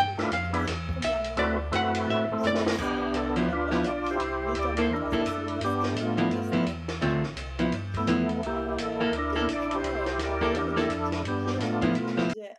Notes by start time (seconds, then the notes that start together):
Already playing: G2
0.00 G5
0.18 G2 A3 D4 E4 F4 B4, snare, ride
0.31 F2 F5, hi-hat pedal, ride
0.53 B3 D4 E4 G#4 B4, ride
0.66 E2, snare, ride
0.89 kick
1.01 B1 E5, hi-hat pedal, ride
1.24 ride
1.37 D2 A3 C4 E4 F#4 B4 D5, ride
1.71 F#2 A3 C4 E4 F#4 B4, hi-hat pedal, ride
1.75 F#5
1.94 ride
2.08 A2 E5
2.29 A2 A3 C4 E4
2.43 F#2 D5, hi-hat pedal
2.55 snare
2.66 snare
2.78 B1 B3 D4 G4, kick, crash
3.13 C2 A4, hi-hat pedal, ride
3.36 F3 B3 E4 B4, ride
3.49 D2 F4
3.53 D4 B4
3.71 F3 B3 E4, snare
3.84 B1 D5, hi-hat pedal, ride
4.06 ride
4.10 E4 G4 C5
4.19 C2, ride
4.55 D2, hi-hat pedal, ride
4.59 D5
4.77 A#3 E4 A4, ride
4.81 C5
4.89 E2 A#4
4.94 D4 E4
5.02 C2
5.12 A#1 A#3 E4 A4, kick
5.18 D4 E4 A4
5.25 F#2, hi-hat pedal, ride
5.48 ride
5.60 G2, ride
5.64 B3 D4 G4
5.83 snare
5.95 A2, hi-hat pedal, ride
6.00 A3 B3 F4
6.17 F3 B3 E4, ride
6.30 G2, ride
6.52 G2 F3 B3 E4, ride
6.65 E2, hi-hat pedal, ride
6.88 snare, ride
7.01 D2 D3 A3 C4 F4, ride
7.13 C2
7.23 A1, snare
7.36 C2, hi-hat pedal, ride
7.59 F3 B3 E4, ride
7.72 G2, ride
7.94 A3 B3 E4, kick, ride
8.07 E2 F3 B3 E4, hi-hat pedal, ride
8.29 ride
8.42 C2, ride
8.46 A#3 E4 G4
8.69 G4
8.77 A1, hi-hat pedal, ride
8.82 A4
9.00 A#3 E4 A4
9.05 A#4
9.12 D2, ride
9.17 D4 E4 A#4
9.35 A#3 E4 A4
9.48 A#1, hi-hat pedal, ride
9.53 D5
9.71 E4, ride
9.75 G4 C5
9.83 C2, ride
10.06 snare, ride
10.18 D2, snare, hi-hat pedal, ride
10.23 G4 A#4 D5
10.41 A#3 E4 A4, kick
10.53 E2 D4 E4, ride
10.59 A#4
10.76 A#3 D4 E4 A4, snare
10.89 F2, hi-hat pedal, ride
11.12 snare, ride
11.24 G2 B3, ride
11.28 D4 G4
11.47 snare
11.57 A2 E4, snare, hi-hat pedal, ride
11.62 A3 B3 F4
11.82 F3 B3 E4, kick, ride
11.94 B2, ride
12.07 snare
12.17 F3 B3 E4, snare
12.29 C3, hi-hat pedal, ride